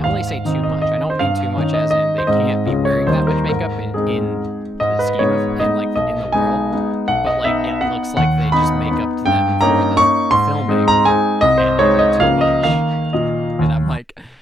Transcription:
<<
  \new Staff \with { instrumentName = "Grand piano" } { \time 3/4 \key aes \major \tempo 4 = 159 f''4. ees''8 ees''8. c''16 | f''4. ees''8 ees''8. c''16 | ees''4. des''8 c''8 bes'8 | bes'4 aes'4. r8 |
\key gis \minor dis''8 b'8 cis''4 dis''4 | dis''4 gis''4. r8 | fis''8 dis''8 e''4 fis''4 | fis''4 b''4. r8 |
\key aes \major g''4 bes''4 des'''4 | c'''4. bes''8 aes''4 | ees''8 c''8 des''8 ees''8 f''8 ees''8 | f''4 ees''4 r4 | }
  \new Staff \with { instrumentName = "Grand piano" } { \time 3/4 \key aes \major aes,4 <ees c' ees'>2 | g,4 <ees des' ees'>2 | <aes, aes c' ees'>4 <des, aes des' f'>4 <ees, g bes ees'>4 | aes,4 <aes c' ees'>2 |
\key gis \minor gis,4 <gis b dis'>4 <gis b dis'>4 | b,,4 <gis b dis'>4 <gis b dis'>4 | b,,4 <b dis'>4 <b dis'>4 | dis,4 <b dis'>4 <b dis'>4 |
\key aes \major g,4 <bes des' ees'>4 <bes des' ees'>4 | aes,4 <aes c' ees'>4 <aes c' ees'>4 | c,4 <aes c' ees'>4 <des, f bes bes'>4 | <ees bes bes'>4 bes,4 ees,4 | }
>>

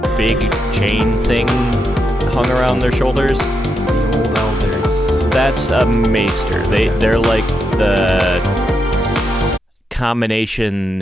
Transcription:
<<
  \new Staff \with { instrumentName = "String machine" } { \time 4/4 \key g \minor \tempo 4 = 125 r1 | r1 | r1 | r1 |
<bes' f'' g'' d'''>1 | }
  \new Staff \with { instrumentName = "Grand piano" } { \time 4/4 \key g \minor c''4 bes'4 a'4 g'4 | g'8 bes'4 r4 g'8 f'4 | c''4 a'4 a'4 c''4 | a'8 a'4 r2 r8 |
bes'4 c''4 bes'4 bes'4 | }
  \new Staff \with { instrumentName = "Analog polysynth" } { \time 4/4 \key g \minor <bes d' f' g'>8. <bes d' f' g'>4.~ <bes d' f' g'>16 <bes d' f' g'>4. | <bes d' f' g'>16 r8 <bes d' f' g'>2.~ <bes d' f' g'>16 | <c' d' f' a'>8. <c' d' f' a'>4.~ <c' d' f' a'>16 <c' d' f' a'>4. | <c' f' g' a'>16 r8 <c' f' g' a'>2.~ <c' f' g' a'>16 |
<bes d' f' g'>8. <bes d' f' g'>4.~ <bes d' f' g'>16 <bes d' f' g'>4. | }
  \new Staff \with { instrumentName = "Analog synth bass" } { \clef bass \time 4/4 \key g \minor r8 g,,16 g,,16 r8 g,16 g,,16 r8 g,,16 g,,16 r8 g,,16 g,,16 | r8 g,,16 g,,16 r8 g,16 g,,16 r8 g,,16 g,,16 r8 g,,16 g,,16 | r8 d,16 d,16 r8 d,,16 d,16 r8 d,16 d,16 r8 d,16 d,16 | r8 f,,16 f,,16 r8 f,16 f,,16 r8 f,,16 f,,16 r8 f,,16 f,,16 |
r8 g,,16 g,,16 r8 g,16 g,,16 r8 g,,16 g,,16 r8 g,,16 g,,16 | }
  \new DrumStaff \with { instrumentName = "Drums" } \drummode { \time 4/4 <cymc hh bd>16 hh16 hh16 hh16 <hc hh bd>16 hh16 hh16 hh16 <hh bd>16 hh16 hh16 hh16 <hc hh bd>16 hh16 hh16 hh16 | <hh bd>16 hh16 hh16 hh16 <hc hh bd>16 <hc hh>16 hh16 hh16 <hh bd>16 hh16 hh16 hh16 <hc hh bd>16 hh16 hh16 hh16 | <hh bd>16 hh16 hh16 hh16 <hc hh bd>16 hh16 hh16 hh16 <hh bd>16 hh16 hh16 hh16 <hc hh bd>16 hh16 hh16 hh16 | <hh bd>16 hh16 hh16 hh16 <hc hh bd>16 <hc hh>16 hh16 hh16 <hh bd>16 hh16 hh16 <hh bd>16 <hc hh bd>16 hh16 hh16 hh16 |
<hh bd>16 hh16 hh16 hh16 <hc hh bd>16 hh16 hh16 hh16 <hh bd>16 hh16 hh16 hh16 <hc hh bd>16 hh16 hh16 hh16 | }
>>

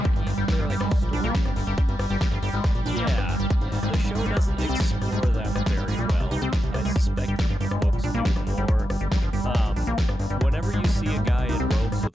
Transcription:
<<
  \new Staff \with { instrumentName = "Acid bass" } { \clef bass \time 4/4 \key g \phrygian \tempo 4 = 139 r8. g16 g16 f16 g16 aes16 g16 r16 d'16 bes16 g16 r8 g16 | g16 r8 g16 g16 f16 g16 aes16 g16 r16 d'16 bes16 g16 r8 g16 | aes16 r8 aes16 aes16 g16 aes16 bes16 aes16 r16 ees'16 c'16 aes16 r8 aes16 | aes16 r8 aes16 aes16 g16 aes16 bes16 aes16 r16 ees'16 c'16 aes16 r8 aes16 |
g16 r8 g16 g16 f16 g16 aes16 g16 r16 d'16 bes16 g16 r8 g16 | g16 r8 g16 g16 f16 g16 aes16 g16 r16 d'16 bes16 g16 r8 g16 | aes16 r8 aes16 aes16 g16 aes16 bes16 aes16 r16 ees'16 c'16 aes16 r8 aes16 | }
  \new Staff \with { instrumentName = "Synth texture" } { \clef bass \time 4/4 \key g \phrygian g1~ | g1~ | g1~ | g1 |
g1~ | g1~ | g1 | }
  \new Staff \with { instrumentName = "Analog synth bass" } { \clef bass \time 4/4 \key g \phrygian r16 g,,16 g,,16 g,,16 r16 g,,16 g,,16 g,,16 r16 bes,,16 bes,,16 bes,,16 r16 g,,16 g,,16 g,,16 | r16 g,,16 g,,16 g,,16 r16 g,,16 g,,16 aes,,16 r16 bes,,16 bes,,16 bes,,16 r16 g,,16 g,,16 g,,16 | r16 aes,,16 aes,,16 aes,,16 r16 aes,,16 aes,,16 aes,,16 r16 c,16 c,16 c,16 r16 aes,,16 aes,,16 aes,,16 | r16 aes,,16 aes,,16 aes,,16 r16 aes,,16 aes,,16 bes,,16 r16 c,16 c,16 c,16 r16 c,16 c,16 c,16 |
r16 g,,16 g,,16 g,,16 r16 g,,16 g,,16 g,,16 r16 bes,,16 bes,,16 bes,,16 r16 g,,16 g,,16 g,,16 | r16 g,,16 g,,16 g,,16 r16 g,,16 g,,16 aes,,16 r16 bes,,16 bes,,16 bes,,16 r16 g,,16 g,,16 g,,16 | r16 aes,,16 aes,,16 aes,,16 r16 aes,,16 aes,,16 aes,,16 r16 c,16 c,16 c,16 r16 aes,,16 aes,,16 aes,,16 | }
  \new DrumStaff \with { instrumentName = "Drums" } \drummode { \time 4/4 <hh bd>16 hh16 <hho ss>16 hh16 <hh bd sn>16 hh16 hho16 <hh ss>16 <hh bd>16 hh16 hho16 hh16 <hh bd sn>16 <hh ss>16 hho16 hh16 | <hh bd>16 hh16 <hho ss>16 hh16 <hh bd sn>16 hh16 hho16 hh16 <hh bd ss sn>16 hh16 hho16 hh16 <hh bd sn>16 <hh ss>16 hho16 hh16 | <hh bd>16 hh16 hho16 <hh ss>16 <hh bd sn>16 hh16 hho16 hh16 <hh bd ss>16 hh16 hho16 hh16 <hh bd sn>16 hh16 <hho ss>16 hh16 | <hh bd>16 hh16 hho16 <hh ss>16 <hh bd sn>16 hh16 hho16 hh16 <hh bd sn>16 <hh ss>16 hho16 hh16 <hh bd sn>16 hh16 <hho ss>16 hh16 |
<hh bd>16 hh16 <hho ss>16 hh16 <hh bd sn>16 hh16 hho16 <hh ss>16 <hh bd>16 hh16 hho16 hh16 <hh bd sn>16 <hh ss>16 hho16 hh16 | <hh bd>16 hh16 <hho ss>16 hh16 <hh bd sn>16 hh16 hho16 hh16 <hh bd ss sn>16 hh16 hho16 hh16 <hh bd sn>16 <hh ss>16 hho16 hh16 | <hh bd>16 hh16 hho16 <hh ss>16 <hh bd sn>16 hh16 hho16 hh16 <hh bd ss>16 hh16 hho16 hh16 <hh bd sn>16 hh16 <hho ss>16 hh16 | }
>>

